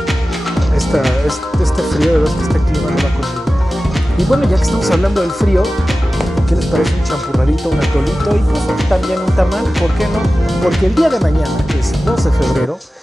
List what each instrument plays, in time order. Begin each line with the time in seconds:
Already playing: horn section A#4
0.08 clean electric guitar F4 G4 A#4, kick, clap, closed hi-hat
0.21 reed electric piano F3 A#3 D4 G4
0.32 muted clean electric guitar stroke, clap, open hi-hat
0.46 muted clean electric guitar stroke, clap, open hi-hat, high woodblock
0.56 slap bass A#1, reed electric piano G#3 C4 D#4 A#4, clean electric guitar D#4 G#4 C5, kick, closed hi-hat
0.70 horn section A#4, shaker
0.81 open hi-hat, low conga
0.94 slap bass A#2, reed electric piano G#3 C4 D#4 A#4, closed hi-hat, shaker
1.05 slap bass A#1, kick, clap, closed hi-hat
1.18 reed electric piano G#3 C4 D#4 A#4, open hi-hat
1.29 clean electric guitar D#4 G4 C5, open hi-hat, high woodblock
1.42 closed hi-hat, high woodblock, shaker
1.53 reed electric piano G3 C4 D#4 A#4, horn section G4, kick, closed hi-hat
1.67 clean electric guitar D#4 G4 C5, horn section G4, shaker
1.77 reed electric piano G3 C4 D#4 A#4, open hi-hat
1.91 slap bass D#2, closed hi-hat, low conga, shaker
2.01 clean electric guitar D#4 G4 C5, kick, clap, closed hi-hat, shaker
2.15 slap bass A#1, reed electric piano F3 A#3 C4 G#4, high woodblock, shaker
2.26 slap bass G#1, clean electric guitar F4 A#4 C5, open hi-hat
2.39 slap bass D#2, horn section G4, closed hi-hat, shaker
2.50 slap bass G#1, reed electric piano F3 A#3 C4 G#4, kick, closed hi-hat
2.63 horn section F4, shaker
2.74 open hi-hat, high conga, low conga
2.88 slap bass G#2, reed electric piano F3 A#3 C4 G#4, closed hi-hat, shaker
2.99 slap bass G#1, kick, clap, closed hi-hat
3.12 reed electric piano F3 A#3 C4 G#4, shaker
3.22 clean electric guitar F4 A#4 C5, open hi-hat, high woodblock
3.36 closed hi-hat, high woodblock, shaker
3.47 reed electric piano F3 A#3 D4 G4, kick, closed hi-hat
3.60 clean electric guitar F4 G4 A#4, shaker
3.71 reed electric piano F3 A#3 D4 G4, open hi-hat
3.84 slap bass G1, closed hi-hat, low conga, shaker
3.95 clean electric guitar F4 G4 A#4, kick, clap, closed hi-hat, shaker
4.08 slap bass G2, reed electric piano F3 A#3 D4 G4, shaker
4.19 slap bass G1, muted clean electric guitar stroke, open hi-hat, high conga
4.33 slap bass D2, muted clean electric guitar stroke, closed hi-hat, high conga, high woodblock, shaker
4.43 slap bass A#1, reed electric piano G#3 C4 D#4 A#4, clean electric guitar D#4 G#4 C5, kick, closed hi-hat, shaker
4.57 horn section A#4, shaker
4.68 open hi-hat, low conga
4.81 slap bass A#2, reed electric piano G#3 C4 D#4 A#4, closed hi-hat, shaker
4.92 slap bass A#1, kick, clap, closed hi-hat
5.05 reed electric piano G#3 C4 D#4 A#4, open hi-hat
5.16 clean electric guitar D#4 G4 C5, open hi-hat, high woodblock
5.29 closed hi-hat, high woodblock, shaker
5.40 reed electric piano G3 C4 D#4 A#4, horn section G4, kick, closed hi-hat
5.54 clean electric guitar D#4 G4 C5, horn section G4, shaker
5.64 reed electric piano G3 C4 D#4 A#4, horn section G4, open hi-hat
5.78 slap bass D#2, closed hi-hat, low conga, shaker
5.88 clean electric guitar D#4 G4 C5, kick, clap, closed hi-hat
6.02 slap bass A#1, reed electric piano F3 A#3 C4 G#4, horn section G4, high woodblock, shaker
6.13 slap bass G#1, clean electric guitar F4 A#4 C5, open hi-hat
6.26 slap bass D#2, closed hi-hat, shaker
6.37 slap bass G#1, reed electric piano F3 A#3 C4 G#4, kick, closed hi-hat, shaker
6.50 shaker
6.61 open hi-hat, high conga, low conga
6.75 slap bass G#2, reed electric piano F3 A#3 C4 G#4, closed hi-hat, shaker
6.86 slap bass G#1, kick, clap, closed hi-hat
6.99 reed electric piano F3 A#3 C4 G#4, horn section F4, shaker
7.10 clean electric guitar F4 A#4 C5, open hi-hat, high woodblock
7.23 closed hi-hat, high woodblock, shaker
7.33 reed electric piano F3 A#3 D4 G4, kick, closed hi-hat
7.47 clean electric guitar F4 G4 A#4, shaker
7.58 clean electric guitar G5, open hi-hat
7.71 slap bass G1, reed electric piano F3 A#3 D4 G4, horn section A#4, closed hi-hat, low conga, shaker
7.82 clean electric guitar F4 G4 C5 F5, kick, clap, closed hi-hat
7.95 slap bass G2, reed electric piano F3 A#3 D4 A#4, shaker
8.06 slap bass G1, clean electric guitar D5, muted clean electric guitar stroke, open hi-hat, high conga
8.19 slap bass D2, muted clean electric guitar stroke, closed hi-hat, high conga, high woodblock, shaker
8.30 slap bass A#1, reed electric piano G#3 C4 D#4 A#4, clean electric guitar D#4 G#4 C5, kick, closed hi-hat
8.44 horn section A#4, shaker
8.55 open hi-hat, low conga
8.68 slap bass A#2, reed electric piano G#3 C4 D#4 A#4, closed hi-hat, shaker
8.79 slap bass A#1, kick, clap, closed hi-hat
8.92 reed electric piano G#3 C4 D#4 A#4, open hi-hat, shaker
9.03 clean electric guitar D#4 G4 C5, open hi-hat, high woodblock
9.17 closed hi-hat, high woodblock, shaker
9.27 reed electric piano G3 C4 D#4 A#4, horn section G4, kick, closed hi-hat, shaker
9.41 clean electric guitar D#4 G4 C5, horn section G4, shaker
9.52 reed electric piano G3 C4 D#4 A#4, open hi-hat
9.65 slap bass D#2, closed hi-hat, low conga, shaker
9.76 clean electric guitar D#4 G4 C5, kick, clap, closed hi-hat
9.89 slap bass A#1, reed electric piano F3 A#3 C4 G#4, high woodblock, shaker
10.00 slap bass G#1, clean electric guitar F4 A#4 C5, open hi-hat
10.14 slap bass D#2, horn section G4, closed hi-hat, shaker
10.24 slap bass G#1, reed electric piano F3 A#3 C4 G#4, kick, closed hi-hat, shaker
10.37 horn section F4, shaker
10.48 open hi-hat, high conga, low conga
10.62 slap bass G#2, reed electric piano F3 A#3 C4 G#4, closed hi-hat, shaker
10.73 slap bass G#1, kick, clap, closed hi-hat
10.86 reed electric piano F3 A#3 C4 G#4, shaker
10.97 clean electric guitar F4 A#4 C5, open hi-hat, high woodblock
11.10 closed hi-hat, high woodblock, shaker
11.21 reed electric piano F3 A#3 D4 G4, kick, closed hi-hat, shaker
11.35 clean electric guitar F4 G4 A#4, shaker
11.45 reed electric piano F3 A#3 D4 G4, open hi-hat
11.59 slap bass G1, closed hi-hat, low conga, shaker
11.69 clean electric guitar F4 G4 A#4, kick, clap, closed hi-hat, shaker
11.83 slap bass G2, reed electric piano F3 A#3 D4 G4, shaker
11.93 slap bass G1, muted clean electric guitar stroke, open hi-hat, high conga
12.07 slap bass D2, muted clean electric guitar stroke, closed hi-hat, high conga, high woodblock, shaker
12.17 slap bass A#1, reed electric piano G#3 C4 D#4 A#4, clean electric guitar D#4 G#4 C5, kick, closed hi-hat, shaker
12.31 horn section A#4, shaker
12.42 open hi-hat, low conga
12.55 slap bass A#2, reed electric piano G#3 C4 D#4 A#4, closed hi-hat, shaker